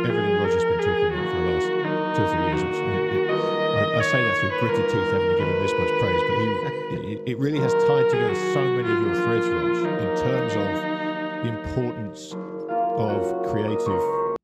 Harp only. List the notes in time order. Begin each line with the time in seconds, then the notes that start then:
Already playing: G#1 F3 G#3 A#3 D4 F4
1.14 F#1 D#3 A#3 D#4
1.81 F#1 D#3 A#3
1.86 D#4
2.51 F#1 D#3 A#3 D#4
3.28 G1 D#3 A#3
3.32 D#4
4.66 G1 D#3
4.71 A#3 D#4
5.38 G#1 D#3 G#3 D#4
7.55 A#1 D#3 F#3 D#4
9.01 A#1 F3 A#3
9.06 D4
9.82 D#2 F#3 A#3
9.87 D#4
12.31 F#1
12.68 A#3 F4 F5
13.08 C#4 F#4 C#5 F#5
13.49 A#3
13.68 D#5 D#6
13.86 C#2 C#5 A#5 C#6
14.26 A#3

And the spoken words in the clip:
everything Roger's been talking about for the last two or three years. Which uh, it, I, I, say that through gritted teeth, having to give him this much praise, but he it, it, really has tied together so many of your threads, Rog, in terms of the importance of creative